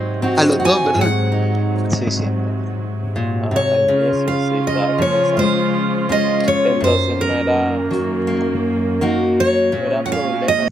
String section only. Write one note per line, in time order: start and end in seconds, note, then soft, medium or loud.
0.00 3.84 G#2 medium
0.00 3.85 C3 medium
0.00 3.85 F#3 medium
3.89 6.79 C#3 medium
3.89 6.79 C#4 medium
3.89 6.79 F4 medium
6.82 9.71 F#2 medium
6.82 9.71 D#3 medium
6.82 9.71 A#3 medium
9.72 10.68 A#2 medium
9.72 10.68 G#3 medium
9.72 10.68 C#4 medium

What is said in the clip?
A los dos, ¿verdad? Sí, sí, a mí también. A, a inicio, sí, estaba comenzando. Entonces no era. No era problema el